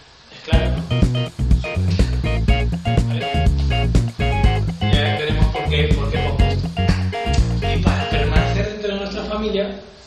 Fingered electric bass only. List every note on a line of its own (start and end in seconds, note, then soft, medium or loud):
0.54 0.70 B1 medium
0.91 0.99 B2 loud
1.03 1.19 B2 medium
1.40 1.57 B1 medium
1.76 1.93 F#2 medium
2.00 2.17 B1 medium
2.25 2.42 A1 medium
2.49 2.66 A#1 medium
2.87 2.94 A#2 loud
2.97 3.14 A#2 medium
3.36 3.43 D#2 medium
3.47 3.72 C#2 medium
3.72 3.88 A#1 medium
3.95 4.04 A#2 loud
4.20 4.29 A#1 medium
4.33 4.41 G1 medium
4.44 4.61 G#1 loud
4.82 4.90 G#2 medium
4.93 5.10 G#2 medium
5.31 5.48 G#1 medium
5.66 5.83 D#2 medium
5.91 6.08 G#1 medium
6.15 6.32 F1 medium
6.40 6.57 F#1 medium
6.78 6.86 F#2 loud
6.89 7.06 F#2 medium
7.27 7.35 C#2 medium
7.38 7.55 A#1 medium
7.63 7.80 F#1 medium
7.87 7.96 F#2 medium
8.12 8.21 G#1 medium
8.25 8.33 A1 medium
8.36 8.59 A#1 loud